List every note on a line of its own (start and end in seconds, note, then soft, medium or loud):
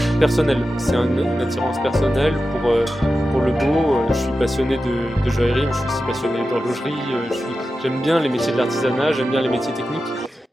0.00 0.84 A#1 loud
0.00 0.84 A#2 medium
0.00 1.91 F3 medium
0.00 1.91 A#3 medium
0.00 0.48 D4 medium
0.00 1.91 D4 medium
0.00 0.48 F4 medium
0.00 0.49 A#4 medium
0.00 1.91 A#4 medium
0.00 0.52 D5 medium
0.86 1.91 F2 medium
0.86 1.54 D4 medium
0.86 1.55 F4 medium
0.86 1.55 A#4 medium
0.86 1.56 C5 medium
1.23 1.57 D5 medium
1.23 1.57 F5 medium
1.59 1.77 F5 medium
1.59 1.76 A5 medium
1.76 2.11 G5 medium
1.76 2.10 A#5 medium
1.93 2.98 G1 medium
1.93 2.97 G2 medium
1.93 4.05 G3 medium
1.93 4.05 A#3 medium
1.93 2.62 D4 medium
1.93 4.04 D4 medium
1.93 2.62 G4 medium
1.93 2.62 A#4 medium
1.93 3.34 A#4 medium
1.93 2.02 C5 medium
2.02 2.66 D5 loud
3.01 4.05 D2 medium
3.01 3.69 D4 medium
3.01 3.69 G4 medium
3.01 3.37 A#4 medium
3.01 3.37 D5 medium
3.38 3.55 A#4 soft
3.38 3.55 D5 medium
3.55 3.72 C5 medium
3.55 3.73 D5 soft
3.55 3.72 F5 medium
3.73 3.90 D5 medium
3.73 3.90 E5 medium
3.73 3.90 G5 medium
3.92 4.25 A#4 medium
3.92 4.25 G5 soft
3.92 4.25 A#5 medium
4.09 5.12 C2 medium
4.09 5.13 C3 medium
4.09 6.19 G3 medium
4.09 5.14 C4 medium
4.09 5.14 E4 medium
4.09 4.77 E4 medium
4.09 4.77 G4 medium
4.09 6.20 C5 medium
4.09 4.77 C5 medium
4.09 4.78 E5 medium
5.15 6.19 G1 medium
5.15 6.18 C4 medium
5.15 6.19 E4 medium
5.15 5.90 A4 medium
5.54 5.69 E6 soft
5.54 5.70 G6 medium
5.70 5.87 C6 soft
5.70 5.87 E6 medium
5.88 6.21 G4 medium
5.88 6.05 A#5 medium
5.88 6.05 D6 medium
6.05 6.39 A5 soft
6.05 6.39 C6 medium
6.22 7.26 G3 soft
6.22 7.26 A3 soft
6.22 7.26 C4 soft
6.22 6.90 F4 soft
6.22 7.31 F4 medium
6.22 6.90 G4 soft
6.22 6.91 A4 soft
6.22 10.26 C5 soft
6.22 7.26 E5 soft
6.22 6.91 E5 medium
6.22 10.26 G5 soft
6.22 8.36 A5 soft
6.22 8.35 E6 medium
7.30 7.62 G3 soft
7.30 8.34 A3 soft
7.30 8.34 C4 soft
7.30 7.97 F4 soft
7.30 7.98 F4 medium
7.30 7.97 G4 soft
7.30 7.98 A4 soft
7.30 7.98 C5 soft
7.30 7.63 E5 soft
8.04 8.36 A4 medium
8.36 9.40 A#2 soft
8.36 9.41 G3 soft
8.36 9.41 C4 soft
8.36 9.41 D4 medium
8.36 9.04 F4 medium
8.36 9.04 G4 medium
8.36 9.41 G4 medium
8.36 9.05 A#4 medium
8.36 9.15 A#4 medium
8.36 9.05 D5 medium
8.36 10.26 F5 medium
8.36 10.26 D6 medium
9.44 10.15 D4 medium
9.44 10.12 F4 soft
9.44 10.26 F4 medium
9.44 10.12 G4 soft
9.44 10.19 A4 medium
9.44 10.12 A#4 soft
9.44 9.52 E5 soft
9.52 10.16 F5 medium
10.16 10.26 A#3 medium
10.16 10.26 D4 medium
10.16 10.26 G4 medium